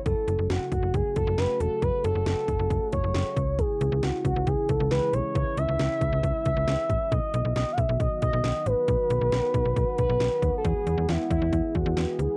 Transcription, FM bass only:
\new Staff \with { instrumentName = "FM bass" } { \clef bass \time 4/4 \key fis \minor \tempo 4 = 136 fis,,16 r16 fis,,16 fis,,16 fis,,16 r16 fis,,16 fis,,16 fis,,16 r16 fis,,16 fis,,16 fis,,16 r16 e,,16 r16 | fis,,16 r16 fis,,16 fis,,16 fis,,16 r16 fis,,16 fis,,16 fis,,16 r16 fis,,16 fis,,16 fis,,16 r16 cis,8~ | cis,16 r16 cis,16 cis,16 cis,16 r16 cis,16 cis,16 cis,16 r16 cis,16 cis,16 cis,16 r16 b,,16 r16 | cis,16 r16 cis,16 cis,16 cis,16 r16 cis,16 cis,16 cis,16 r16 cis,16 cis,16 cis,16 r16 a,,16 r16 |
b,,16 r16 b,,16 b,,16 b,,16 r16 b,,16 b,,16 b,,16 r16 b,,16 b,,16 b,,16 r16 a,,16 r16 | b,,16 r16 b,,16 b,,16 b,,16 r16 b,,16 b,,16 b,,16 r16 b,,16 b,,16 b,,16 r16 dis,16 r16 | e,16 r16 e,16 e,16 e,16 r16 e,16 e,16 e,16 r16 e,16 e,16 e,16 r16 d,16 r16 | }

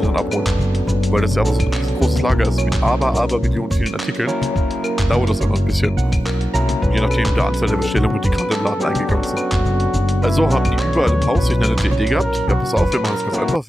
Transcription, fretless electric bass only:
\new Staff \with { instrumentName = "Fretless electric bass" } { \clef bass \time 4/4 \key b \minor \tempo 4 = 106 r8. fis,,8 r16 fis,,4 b,,8. r16 d,16 r16 | b,,4.~ b,,16 r16 b,,16 r16 fis,,16 r4 r16 | r8. fis,,8 r16 fis,,4 b,,8. r16 b,,16 r16 | b,,4.~ b,,16 r16 b,,16 r16 fis,,16 r4 r16 |
r8. fis,,8 r16 fis,,4 b,,8. r16 d,16 r16 | b,,4.~ b,,16 r16 b,,16 r16 fis,,16 r4 r16 | }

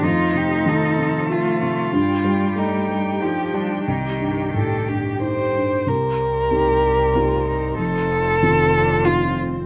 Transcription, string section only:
\new Staff \with { instrumentName = "String section" } { \time 3/4 \key c \dorian \tempo 4 = 94 << { <a c''>2. | <g g''>2.~ | <g g''>2. | <c' c''>2.~ |
<c' c''>2. | } \\ { f'2. | g'2.~ | g'2. | g'2. |
f'2. | } >> }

